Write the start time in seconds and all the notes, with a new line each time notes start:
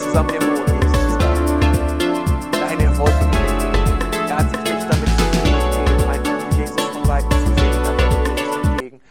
Already playing: B3 D4 F#4 A4 C5 C#5 A5 C#6
0.02 shaker
0.14 kick, low conga, shaker
0.29 cross-stick, shaker
0.40 B3 D4 F#4 A4 C#5, low bongo, shaker
0.56 shaker
0.67 kick, high bongo, low conga, shaker
0.82 D2, cross-stick, shaker
0.94 A1 D4 A4 C#5, kick, cross-stick, open hi-hat, shaker
1.09 high bongo, low bongo, shaker
1.19 D2 F3 C4 E4 F4 A4 C5 D5 E5 C6 E6, kick, low conga, shaker
1.35 shaker
1.47 shaker
1.62 D2 F4 C5 E5, cross-stick, shaker
1.74 kick, high bongo, shaker
1.88 shaker
2.00 F4 C5 E5, shaker
2.15 shaker
2.27 kick, low conga, shaker
2.41 shaker
2.53 F4 C5 E5, cross-stick, low bongo, shaker
2.68 shaker
2.80 C2, kick, high bongo, low conga, shaker
2.95 shaker
3.06 D2 F4 C5 E5, kick, cross-stick, open hi-hat, shaker
3.21 D2, high bongo, low bongo, shaker
3.32 F#1 A3 E4 F#4 G#4 A4 C#5 E5 F#5 G#5, kick, low conga, shaker
3.48 shaker
3.60 shaker
3.74 F#1 G#4 A4 E5, cross-stick, shaker
3.86 kick, high bongo, shaker
4.01 cross-stick, shaker
4.12 G#4 A4 E5, shaker
4.27 shaker
4.39 kick, low conga, shaker
4.54 cross-stick, shaker
4.66 G#4 A4 E5, low bongo, shaker
4.80 shaker
4.92 kick, snare, high bongo, low conga, shaker
5.07 A1, snare, shaker
5.18 F#1 A3 E4 F#4 G#4 A4 B4 E5, snare, open hi-hat, shaker
5.34 snare, high bongo, low bongo, shaker
5.44 B1 B3 D4 F#4 A4 B4 C#5 B5 C#6, kick, low conga, shaker
5.54 C#5
5.60 shaker
5.72 shaker
5.86 B1 D4 A4 C#5, cross-stick, shaker
5.99 kick, high bongo, shaker
6.13 shaker
6.25 D4 A4 C#5, shaker
6.40 shaker
6.51 kick, low conga, shaker
6.66 shaker
6.78 D4 A4 C#5, cross-stick, low bongo, shaker
6.93 shaker
7.05 A1, kick, high bongo, low conga, shaker
7.19 shaker
7.31 B1 D4 A4 C#5, kick, cross-stick, open hi-hat, shaker
7.46 B1, high bongo, low bongo, shaker
7.57 B1 B3 D4 F#4 A4 B4 C#5 A5, kick, low conga, shaker
7.72 shaker
7.84 shaker
7.99 B1 D4 A4 C#5, cross-stick, shaker
8.11 kick, high bongo, shaker
8.25 cross-stick, shaker
8.37 D4 A4 C#5, shaker
8.52 shaker
8.64 kick, low conga, shaker